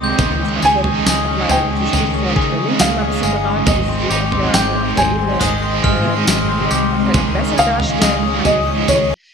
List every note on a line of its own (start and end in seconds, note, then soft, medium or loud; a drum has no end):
0.00 0.14 C2 medium
0.00 0.19 D#3 medium
0.00 0.15 G#3 medium
0.00 0.19 G#3 medium
0.00 0.19 C4 medium
0.00 0.28 C4 medium
0.00 0.20 D#4 medium
0.00 0.20 G4 medium
0.00 0.28 G4 medium
0.00 0.15 G5 medium
0.00 0.16 C6 medium
0.00 0.59 D#6 medium
0.00 7.11 D#6 medium
0.00 0.83 G6 medium
0.18 0.57 C#2 loud
0.18 0.62 C#3 medium
0.18 1.92 D#3 medium
0.18 0.62 G#3 loud
0.18 9.14 G#3 medium
0.18 0.63 C#4 loud
0.18 0.62 D#4 loud
0.18 0.61 G#4 loud
0.18 3.63 D#5 medium
0.18 3.64 C#6 medium
0.18 kick loud
0.18 floor tom loud
0.18 tambourine medium
0.41 0.83 C#4 medium
0.62 1.01 C#2 loud
0.62 1.05 C#4 soft
0.62 1.07 D#4 medium
0.62 1.06 G#4 soft
0.62 1.06 G#4 medium
0.62 1.53 G#5 loud
0.62 tambourine medium
0.84 1.27 C#4 medium
0.84 floor tom medium
1.05 1.44 C#2 loud
1.05 1.93 G#3 medium
1.05 1.93 C#4 medium
1.05 1.95 D#4 medium
1.05 1.49 G#4 medium
1.05 1.96 G#4 medium
1.05 snare loud
1.05 tambourine loud
1.28 1.70 C#4 medium
1.49 1.88 C#2 loud
1.49 2.36 G#4 medium
1.49 2.84 G5 loud
1.49 floor tom medium
1.49 tambourine medium
1.71 2.13 C#4 medium
1.92 2.31 C#2 loud
1.92 3.66 C#3 medium
1.92 3.66 D#3 medium
1.92 3.66 G#3 medium
1.92 3.67 C#4 medium
1.92 floor tom medium
1.92 tambourine medium
1.96 3.67 D#4 medium
1.96 3.68 G#4 medium
2.14 2.56 C#4 medium
2.36 2.74 C#3 loud
2.36 2.79 G#4 medium
2.36 kick loud
2.58 3.00 C#4 medium
2.79 3.18 C#2 medium
2.79 3.23 G#4 medium
2.79 3.70 F5 loud
2.79 snare loud
2.79 tambourine loud
3.01 3.44 C#4 medium
3.23 3.61 G1 loud
3.23 4.09 G#4 medium
3.23 tambourine medium
3.45 3.75 C#4 medium
3.66 4.05 G#1 loud
3.66 5.40 D#3 medium
3.66 4.10 G#3 medium
3.66 4.10 C4 medium
3.66 4.11 D#4 medium
3.66 4.11 G4 medium
3.66 7.11 D#5 medium
3.66 4.57 D#5 loud
3.66 7.11 C6 medium
3.66 kick loud
3.66 floor tom loud
3.66 tambourine medium
3.88 4.30 C4 medium
4.10 4.49 G#1 loud
4.10 5.40 C4 soft
4.10 5.42 D#4 soft
4.10 4.52 G4 medium
4.10 tambourine medium
4.31 4.74 C4 medium
4.31 floor tom medium
4.53 4.92 G#1 loud
4.53 4.97 G4 medium
4.53 4.99 G5 loud
4.53 6.47 G6 medium
4.53 snare loud
4.53 tambourine loud
4.75 5.18 C4 medium
4.97 5.36 G#1 loud
4.97 6.67 G#5 loud
4.97 floor tom medium
4.97 tambourine medium
5.19 5.61 C4 medium
5.39 5.79 G#1 loud
5.39 7.14 D#3 medium
5.39 7.14 G#3 medium
5.39 7.15 C4 medium
5.39 7.15 D#4 medium
5.39 7.34 D#6 medium
5.39 floor tom medium
5.39 tambourine medium
5.62 6.04 C4 medium
5.84 6.22 G#2 loud
5.84 7.54 F6 medium
5.84 kick loud
6.05 6.48 C4 medium
6.27 6.66 G#1 loud
6.27 snare loud
6.27 tambourine loud
6.49 6.91 C4 medium
6.71 7.09 C2 loud
6.71 7.23 G4 medium
6.71 tambourine medium
6.92 7.23 C4 medium
7.13 7.53 C#2 loud
7.13 7.58 C#3 loud
7.13 8.88 D#3 medium
7.13 7.58 G#3 loud
7.13 7.58 C#4 loud
7.13 7.58 D#4 loud
7.13 7.56 G#4 loud
7.13 9.14 D#5 medium
7.13 9.14 C#6 medium
7.13 9.14 D#6 medium
7.13 kick loud
7.13 floor tom loud
7.13 tambourine medium
7.36 7.78 C#4 medium
7.57 7.96 C#2 loud
7.57 8.01 C#4 soft
7.57 8.02 D#4 soft
7.57 8.01 G#4 medium
7.57 8.48 F5 loud
7.57 tambourine medium
7.80 8.22 C#4 medium
7.80 floor tom medium
8.01 8.40 C#2 loud
8.01 8.88 G#3 medium
8.01 8.89 C#4 medium
8.01 8.89 D#4 medium
8.01 8.45 G#4 medium
8.01 8.92 G#4 medium
8.01 snare loud
8.01 tambourine loud
8.23 8.66 C#4 medium
8.45 8.83 C#2 loud
8.45 9.14 G#4 medium
8.45 8.90 D#5 loud
8.45 floor tom medium
8.45 tambourine medium
8.67 9.09 C#4 medium
8.87 9.14 C#2 loud
8.87 9.14 C#3 medium
8.87 9.14 D#3 medium
8.87 9.14 G#3 medium
8.87 9.14 C#4 medium
8.87 9.14 D#4 medium
8.87 9.14 C#5 loud
8.87 floor tom medium
8.87 tambourine medium
8.92 9.14 G#4 loud
9.10 9.14 C#4 medium